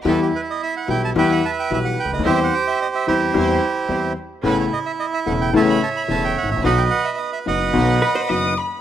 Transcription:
<<
  \new Staff \with { instrumentName = "Violin section" } { \time 4/4 \key e \minor \tempo 4 = 109 r1 | r1 | r1 | r2 r8 b''8 dis'''8 b''8 | }
  \new Staff \with { instrumentName = "Bandoneon" } { \time 4/4 \key e \minor << { a'16 g'16 b'16 dis''16 e''16 fis''16 g''16 a''16 g''16 fis''16 a''16 g''16 e''16 fis''16 g''16 dis''16 | e''16 fis''16 g''16 e''16 dis''16 e''16 c''2 r8 | b'16 cis''16 dis''16 e''16 dis''16 e''16 fis''16 g''16 a''16 b''16 a''16 b''16 a''16 g''16 fis''16 e''16 | fis''16 g''16 fis''16 e''16 dis''16 e''16 fis''2 r8 | } \\ { e'2 <b' e''>2 | <g' c''>4. <e' g'>2 r8 | e'2 <cis'' e''>2 | <b' dis''>4. <b' dis''>2 r8 | } >> }
  \new Staff \with { instrumentName = "Hollow-body jazz guitar" } { \time 4/4 \key e \minor r1 | r1 | r1 | r2 r8 b'16 c''16 dis''4 | }
  \new Staff \with { instrumentName = "String section" } { \time 4/4 \key e \minor <e' g' b'>8 r4 <e' g' b'>8 <e' g' b'>8 r8 <e' g' b'>8 r8 | <e' g' c''>8 r4 <e' g' c''>8 <e' g' c''>8 r8 <e' g' c''>8 r8 | <cis' a' b'>8 r4 <cis' a' b'>8 <cis' a' b'>8 r8 <cis' a' b'>8 r8 | <dis' fis' b'>8 r4 <dis' fis' b'>8 <dis' fis' b'>8 r8 <dis' fis' b'>8 r8 | }
  \new Staff \with { instrumentName = "Grand piano" } { \clef bass \time 4/4 \key e \minor <e, e g b g'>8 r4 <b,, b, e g b g'>8 <e, e g b g'>8 r8 <b,, b, e g b g'>8 r32 cis,32 d,32 dis,32 | <e, e g c' g'>8 r4 <e, e g c' g'>8 <e, e g c' g'>8 r8 <e, e g c' g'>8 r8 | <a,, a, cis a b e'>8 r4 <e,, e, cis a b e'>8 <a,, a, cis a b e'>8 r8 <e,, e, cis a b e'>8 r32 gis,,32 a,,32 ais,,32 | <b,, b, dis fis b fis'>8 r4 <fis,, fis, dis fis b fis'>8 <b,, b, dis fis b fis'>8 r8 <fis,, fis, dis fis b fis'>8 r8 | }
  \new Staff \with { instrumentName = "Upright bass" } { \clef bass \time 4/4 \key e \minor e,16. r4 r32 b,,16. r32 e,16. r8 r32 b,,16. r16 cis,32 d,32 dis,32 | e,16. r4 r32 e,16. r32 e,16. r8 r32 e,16. r8 r32 | a,,16. r4 r32 e,,16. r32 a,,16. r8 r32 e,,16. r16 gis,,32 a,,32 ais,,32 | b,,16. r4 r32 fis,,16. r32 b,,16. r8 r32 fis,,16. r8 r32 | }
>>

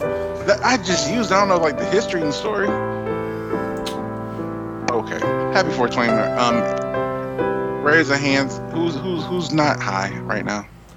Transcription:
<<
  \new Staff \with { instrumentName = "Grand piano" } { \time 3/4 \key e \minor \tempo 4 = 69 << { d''4 e''8 d''8 d''8 b'8 | c''8 a'8 a'4. r8 | c''4 e''8 d''8 c''8 b'8~ | b'4. r4. | } \\ { <g' b'>4. r4. | <e' g'>4 <c' e'>4. r8 | <e' g'>4. r4 <e' g'>8~ | <e' g'>4. r4. | } >> }
  \new Staff \with { instrumentName = "Grand piano" } { \clef bass \time 3/4 \key e \minor e,8 b,8 d8 b8 g8 b8 | a,8 e8 g8 a,8 e8 a,8 | c8 g8 c8 g8 c8 g8 | b,8 g8 b,8 g8 b,8 fis8 | }
>>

